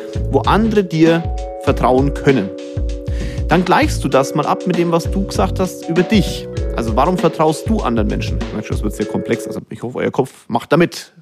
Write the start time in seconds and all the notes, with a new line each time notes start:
Already playing: E4 G#4 A4 C#5
0.13 A1, kick, closed hi-hat
0.44 C#2, kick, closed hi-hat
0.63 snare
0.75 closed hi-hat
0.93 closed hi-hat
1.06 F#5, cross-stick, snare, closed hi-hat
1.25 kick
1.36 C#5, closed hi-hat
1.64 B1 D4 F#4, kick, closed hi-hat
1.69 B4 C#5
1.98 kick, closed hi-hat
2.16 closed hi-hat
2.29 cross-stick, snare, closed hi-hat
2.58 open hi-hat
2.77 A1, kick
2.89 closed hi-hat
3.08 kick
3.20 B1, closed hi-hat
3.38 kick, closed hi-hat
3.51 cross-stick, snare, closed hi-hat
3.82 A1, kick, closed hi-hat
4.09 D4 F#4, closed hi-hat
4.13 B4 C#5
4.43 closed hi-hat
4.60 closed hi-hat
4.74 cross-stick, snare, closed hi-hat
5.03 B1, kick, open hi-hat
5.34 F#1, kick, closed hi-hat
5.65 closed hi-hat
5.82 C#5 F#5, closed hi-hat
5.96 D5, cross-stick, snare, closed hi-hat
6.14 F#4 B4, kick
6.27 B1, closed hi-hat
6.53 E4 G#4, closed hi-hat
6.57 A4 C#5, kick
6.88 kick, closed hi-hat
7.05 closed hi-hat
7.18 cross-stick, snare, closed hi-hat
7.48 open hi-hat
7.66 B1, kick
7.79 closed hi-hat
7.98 kick
8.10 A1, closed hi-hat
8.27 kick, closed hi-hat
8.41 cross-stick, snare, closed hi-hat
8.72 B1, kick, closed hi-hat
8.98 E4 G#4, closed hi-hat
9.03 A4 C#5
9.33 closed hi-hat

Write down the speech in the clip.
wo andere dir vertrauen können. Dann gleichst du das mal ab mit dem, was du gesagt hast über dich. Also warum vertraust du anderen Menschen? Ich merke schon, das wird sehr komplex. Also ich hoffe, euer Kopf macht damit.